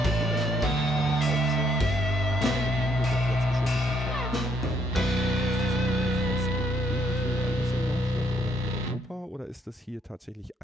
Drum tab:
CC |x-x-x-x-x-x-x---|x---------------|
SD |-o------o-----o-|----------------|
FT |---------------o|----------------|
BD |o-o---o---------|o---------------|